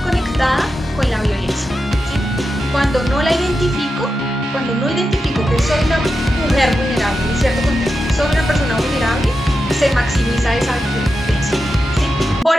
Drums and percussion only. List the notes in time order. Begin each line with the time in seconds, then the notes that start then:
0.12 kick, open hi-hat
0.35 kick
0.58 snare, open hi-hat
1.03 kick, open hi-hat
1.25 kick
1.48 snare, open hi-hat
1.93 kick, open hi-hat
2.16 kick
2.38 snare, open hi-hat
2.83 kick, open hi-hat
3.07 kick
3.30 snare, open hi-hat
5.13 kick
5.24 kick
5.36 mid tom
5.47 floor tom
5.58 kick, crash
5.81 kick, snare
6.05 snare, open hi-hat
6.17 snare
6.27 kick
6.50 kick, open hi-hat
6.73 kick
6.96 snare, open hi-hat
7.41 kick, open hi-hat
7.64 kick, snare
7.86 snare, open hi-hat
7.99 snare
8.10 kick
8.33 kick, open hi-hat
8.55 kick
8.78 snare, open hi-hat
9.24 kick, open hi-hat
9.47 kick, snare
9.70 snare, open hi-hat
9.82 snare
9.92 kick
10.15 kick, open hi-hat
10.38 kick
10.61 snare, open hi-hat
11.06 kick, open hi-hat
11.29 kick
11.52 snare, open hi-hat
11.65 snare
11.74 kick
11.97 kick, snare
12.20 snare
12.31 mid tom